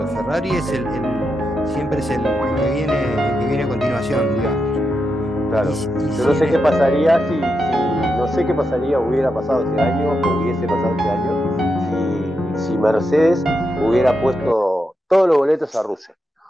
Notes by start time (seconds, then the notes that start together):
Already playing: G1 C#6
0.00 A#3 C#5
0.15 A#5
0.32 C#4 E5
0.50 G#1 C6
0.68 G#3 C5
0.85 D#4 G#5
1.04 C4 D#5
1.22 D#2 C5
1.39 G#3 G#5
1.57 D#4 D#5
1.74 C4 G#5
1.91 D#2 C5
2.09 G#3 G#5
2.25 D#4 C5 D#5
2.42 C4 C6
2.52 C#2
2.57 C#5
2.74 G#3
2.88 C#4 F4 D#5
3.04 G#2
3.18 F5
3.35 G#3
3.50 C#4 F4
3.66 G#2
3.81 D#5
3.98 G#3
4.13 C#4 F4 C#5
4.29 G#2
4.38 C#2
4.45 G#4
4.60 G#3
4.76 C4 D#4
4.91 G#2
5.20 G#3
5.36 C4 D#4
5.51 G#2
5.80 G#3
5.95 C4 D#4
6.10 G#2
6.24 F2 A#4
6.41 G#3
6.55 C#4 G#4 C5
6.71 F3 D#5
6.85 C#5
7.01 G#3
7.14 C#4 G#4 D#5
7.29 F3
7.43 F5
7.59 G#3 F#5
7.73 C#4 G#4 G#5
7.88 F3
7.97 D#2
8.03 F#5
8.18 G#3
8.33 C4 G#4
8.48 D#3
8.78 G#3
8.93 C4 G#4
9.07 D#3
9.37 G#3
9.51 C4 G#4
9.65 D#3
9.78 F2 F5
9.94 G#3
10.09 C#4 G#4
10.23 F3 C6
10.54 G#3
10.69 C#4 G#4 A#5
10.84 F3
10.99 G#5
11.15 G#3
11.30 C#4 G#4
11.45 F3
11.59 F#2 F#5
11.75 F3
11.92 C#4 A#4
12.07 C#3
12.38 F3
12.53 C#4 A#4
12.69 C#3
13.00 F3
13.16 C#4 A#4
13.31 C#3
13.46 G#1 F5
13.60 F3
13.76 C#4 G#4
13.92 G#2 C#5
14.08 D#5
14.24 F3
14.40 C#4 G#4 C#5